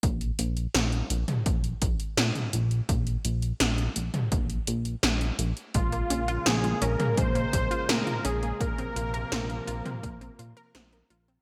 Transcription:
<<
  \new Staff \with { instrumentName = "Analog synth lead" } { \time 4/4 \key bes \minor \tempo 4 = 84 r1 | r1 | f'4 aes'8 bes'8 c''4 bes'8 aes'8 | bes'2. r4 | }
  \new Staff \with { instrumentName = "Synth arpeggio sound" } { \time 4/4 \key bes \minor r1 | r1 | aes16 bes16 des'16 f'16 aes'16 f'16 des'16 bes16 aes16 bes16 des'16 f'16 aes'16 f'16 des'16 bes16 | bes16 c'16 f'16 bes'16 c''16 bes'16 f'16 c'16 bes16 c'16 f'16 bes'16 c''16 bes'16 f'16 c'16 | }
  \new Staff \with { instrumentName = "Analog synth pad" } { \clef bass \time 4/4 \key bes \minor r1 | r1 | <des aes bes>1 | <c f bes>1 | }
  \new Staff \with { instrumentName = "Analog synth bass" } { \clef bass \time 4/4 \key bes \minor bes,,8 bes,,8 bes,,8 bes,,8 bes,,8 bes,,8 bes,8 bes,,8 | bes,,8 bes,,8 bes,,8 bes,,8 bes,,8 bes,,8 bes,,8 bes,,8 | bes,,8 bes,,8 bes,,8 bes,,8 bes,,8 bes,,8 bes,8 bes,,8 | bes,,8 bes,,8 bes,,8 bes,,8 bes,,8 bes,8 bes,,8 bes,,8 | }
  \new DrumStaff \with { instrumentName = "Drums" } \drummode { \time 4/4 <hh bd>16 hh16 hh16 hh16 <hh sn>16 hh16 hh16 <hh toml>16 <hh bd>16 hh16 <hh bd>16 hh16 <hh sn>16 <hh toml>16 hh16 hh16 | <hh bd>16 hh16 hh16 hh16 <hh sn>16 hh16 hh16 <hh toml>16 <hh bd>16 hh16 hh16 hh16 <hh sn>16 hh16 hh16 hh16 | <hh bd>16 hh16 hh16 hh16 <hh sn>16 hh16 hh16 <hh toml>16 <hh bd>16 hh16 <hh bd>16 hh16 <hh sn>16 <hh toml>16 hh16 hh16 | <hh bd>16 hh16 hh16 hh16 <hh sn>16 hh16 hh16 <hh toml>16 <hh bd>16 hh16 hh16 hh16 <hh sn>16 hh16 hh16 hh16 | }
>>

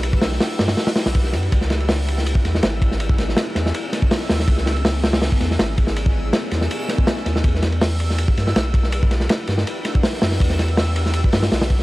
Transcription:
<<
  \new Staff \with { instrumentName = "Synth texture" } { \time 4/4 \key e \lydian \tempo 4 = 162 e'''1 | e'''1~ | e'''1~ | e'''1~ |
e'''1~ | e'''1~ | e'''1~ | e'''1 | }
  \new Staff \with { instrumentName = "Ambient pad" } { \time 4/4 \key e \lydian <d' e' fis' g' b'>2. r4 | <b cis' dis' e' gis'>2. r4 | <b cis' dis' e' gis'>2. r4 | <b cis' dis' e' gis'>2. r4 |
<b cis' dis' e' gis'>2. r4 | <d' e' fis' g' b'>2. r4 | <d' e' fis' g' b'>2. r4 | <d' e' fis' g' b'>2. r4 | }
  \new Staff \with { instrumentName = "Sub bass" } { \clef bass \time 4/4 \key e \lydian b,,4 r8 g,8 r8. b,,8. fis,8 | cis,2~ cis,16 r16 e,8 gis,,4~ | gis,,4 r8 e,8 r4. dis,8 | cis,2~ cis,16 r16 e,8 gis,,4~ |
gis,,4 r8 e,8 r4. dis,8 | e,2~ e,16 r16 g,8 b,,4~ | b,,4 r8 g,8 r4. fis,8 | e,2~ e,16 r16 g,8 b,,4 | }
  \new DrumStaff \with { instrumentName = "Drums" } \drummode { \time 4/4 cymr16 bd16 <hho sn>16 sn16 <hho sn>8 <hho sn>16 <hho sn>16 <hho sn>16 <hho sn>16 <hho sn>16 <hho sn>16 <bd cymr>16 sn16 <cymr sn>16 cymr16 | <bd cymr>16 sn16 <cymr sn>16 cymr16 <hho sn>8 cymr16 sn16 cymr16 bd16 <cymr sn>16 sn16 <cymr sn>8 <bd cymr>16 sn16 | cymr16 bd16 <cymr sn>16 sn16 <cymr sn>8 <cymr sn>16 sn16 cymr8 <cymr sn>16 bd16 <hho sn>16 sn16 <hho sn>16 sn16 | <bd cymr>16 sn16 <cymr sn>16 cymr16 <hho sn>8 <hho sn>16 <hho sn>16 <hho sn>16 bd16 <cymr sn>16 sn16 <cymr sn>8 <bd cymr>16 sn16 |
cymr16 bd8. <cymr sn>8 <cymr sn>16 sn16 cymr8 <cymr sn>16 bd16 <cymr sn>16 sn16 <cymr sn>16 sn16 | <bd cymr>16 sn16 <cymr sn>16 cymr16 <hho sn>8 cymr16 sn16 cymr16 bd16 <cymr sn>16 sn16 <cymr sn>8 <bd cymr>16 sn16 | cymr16 bd16 <cymr sn>16 sn16 <cymr sn>8 <cymr sn>16 sn16 cymr8 <cymr sn>16 bd16 <hho sn>16 sn16 <hho sn>16 sn16 | <bd cymr>16 sn16 <cymr sn>16 cymr16 <hho sn>8 cymr16 sn16 cymr16 bd16 <hho sn>16 <hho sn>16 <hho sn>16 <hho sn>16 <bd cymr>8 | }
>>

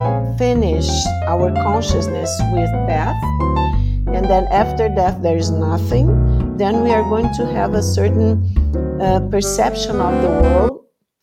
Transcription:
<<
  \new Staff \with { instrumentName = "Grand piano" } { \time 4/4 \key d \mixolydian \tempo 4 = 180 <gis' cis'' eis'' gis''>8 r2 g''8 eis''8 dis''8 | e''8 f''8 d''8 cis''8 c''8 e''8 g''8 f''8 | fis''8 g''8 a''8 b''8 c'''8 a''8 r4 | fis''8 g''4 fis''4. r4 |
r1 | gis''8 ais''4 gis''4. r4 | r1 | \key g \major r4. r16 <a b d' fis'>16 <a b d' fis'>8 r16 <a b d' fis'>8 r16 <a b d' fis'>8 | }
  \new Staff \with { instrumentName = "Grand piano" } { \clef bass \time 4/4 \key d \mixolydian <cis gis c'>8 r4. <eis g cis'>8 r4. | <d g a>4. <d g a>8 r2 | <c g b>8 r4. <e fis c'>8 r4. | <fis a b>8 r4 <fis a b>8 r2 |
<e gis a>2 <dis fis a>4. r8 | <cis fis gis>4. r8 <dis eis b>4. r8 | <e a c'>8 r4. <ees fis c'>4. r8 | \key g \major r1 | }
  \new Staff \with { instrumentName = "Tenor saxophone" } { \time 4/4 \key d \mixolydian r1 | r1 | r1 | r1 |
r1 | r1 | r1 | \key g \major g8 a4 b8 c'8 d'8 c'8 b8 | }
  \new Staff \with { instrumentName = "Upright bass" } { \clef bass \time 4/4 \key d \mixolydian ais,,4. dis,4. eis,4~ | eis,4. f,4. a,,4~ | a,,4. d,4. g,,4~ | g,,4. d,4. fis,4~ |
fis,4. b,,4. e,4~ | e,4. cis,4. fis,4~ | fis,4. d,4. g,,4~ | \key g \major g,,4. d,4. d,4 | }
>>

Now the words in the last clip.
finish our consciousness with death, and then after death there is nothing, then we are going to have a certain uh, perception of the world